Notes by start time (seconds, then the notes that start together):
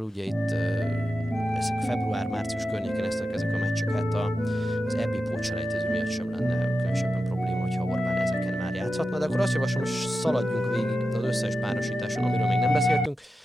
0.26 A1 D5
0.78 E2 E5
1.30 A3 G5
1.83 C4 F#5
2.33 E4 E5
2.84 A3 C5
3.36 A1 D5
3.86 E2 A4
4.37 A3 B4
4.87 B3 C5
5.36 E4 D5
5.88 A3
6.37 B1 D5
6.86 F#2 E5
7.36 F#3 F#5
7.85 B3 E5
8.33 D4 D5
8.81 F#3 B4
9.29 B1 D5
9.79 B2 A4
10.27 G3 B4
10.76 A3 C5
11.22 E4 D5
11.69 G3
12.16 B1 F#5
12.65 F#2